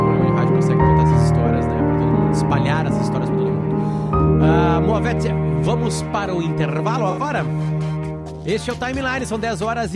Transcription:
Already playing: grand piano D#2 A#2 G3 A#3 D#4 G5 C6 D6, cello section D#3
0.19 grand piano F3
0.49 grand piano G3
0.79 grand piano D#2 A#5
1.11 grand piano A#2
1.44 grand piano A#3
1.79 grand piano D4
2.13 grand piano G#3
2.50 grand piano A#2
2.90 grand piano G#3
3.29 grand piano G3
3.72 grand piano G#3
4.13 grand piano D#2 D#6, cello section D#3
4.20 grand piano D#3
4.27 grand piano G3
4.34 grand piano A#3
4.41 grand piano D#4
4.48 grand piano A#4

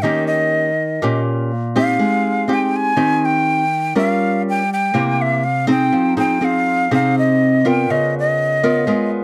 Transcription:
0.02 nylon-string guitar D#3 A#3 C#4 G4, flute D#5
0.27 flute D#5
1.02 nylon-string guitar A#2 A#3 C#4 G4
1.75 nylon-string guitar C4 D#4 G4, flute F5
1.99 nylon-string guitar G#3
2.48 nylon-string guitar C4 D#4 G4
2.53 flute G5
2.76 flute G#5
2.96 nylon-string guitar D#3 C4 D#4 G4
3.25 flute G5
3.95 nylon-string guitar G3 C#4 F4 A#4, flute F5
4.50 flute G5
4.73 flute G5
4.94 nylon-string guitar C3 A#3 E4 G4
5.22 flute E5
5.44 flute F5
5.67 nylon-string guitar C4 D#4 G#4, flute G5
5.92 nylon-string guitar F3, tine electric piano F5
6.09 tine electric piano A#5
6.17 nylon-string guitar C4 D#4 G#4, flute G5
6.27 tine electric piano C6
6.41 nylon-string guitar C4 D#4 G#4, flute F5
6.91 nylon-string guitar C3 C4 D#4 G#4, flute F5
7.19 flute D#5
7.64 nylon-string guitar B3 F4 A#4, tine electric piano D5, flute G5
7.90 nylon-string guitar C#3, flute D#5
8.19 flute D#5
8.63 nylon-string guitar B3 F4 A#4, tine electric piano C#5
8.79 tine electric piano F5
8.87 nylon-string guitar G#3 B3 F4 A#4

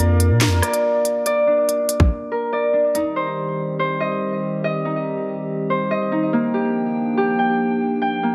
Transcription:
Already playing: 808-style bass F2, grand piano A#3 A#4 D5 F5, harp D4 F4 G#4 A#4 F5
0.20 closed hi-hat
0.31 808-style bass A#2
0.41 harp A#4, snare, clap, closed hi-hat
0.47 808-style bass F2
0.62 harp D5, cross-stick, closed hi-hat
0.73 closed hi-hat
1.05 closed hi-hat
1.26 harp D5, closed hi-hat
1.47 harp D4
1.69 closed hi-hat
1.89 closed hi-hat
2.00 808-style bass A#1, kick
2.32 harp A#4
2.53 harp D5
2.73 harp D4
2.95 ambient pad D#3 G3 C4 G4, harp D#4, closed hi-hat
3.16 harp C5
3.79 harp C5
4.00 harp D#5
4.64 harp D#5
4.85 harp D#4
5.70 harp C5
5.91 harp D#5
6.12 harp D#4
6.33 ambient pad F3 A#3 D4 G5, harp A#3
6.54 harp G4
7.17 harp G4
7.39 harp G5
8.02 harp G5
8.23 harp A#3

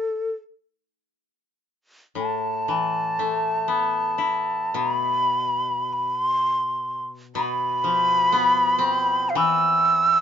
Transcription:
Already playing: shakuhachi A4
2.15 koto A2, shakuhachi A5
2.68 koto E3
3.19 koto A3
3.68 koto B3
4.18 koto E4
4.74 koto B2, shakuhachi A#5
4.94 shakuhachi B5
5.93 shakuhachi B5
6.20 shakuhachi C6
7.35 koto B2, shakuhachi B5
7.84 koto F3
8.32 koto B3
8.79 koto C4
9.29 shakuhachi F5
9.35 koto E3, shakuhachi E6

